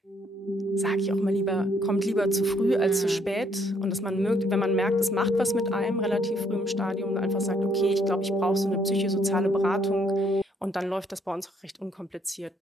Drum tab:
HH |-o-o-o-o|-o-o-o-o|-o-o-o-o|-o-o-o-o|

HH |-o-o-o-o|-o-o-o-o|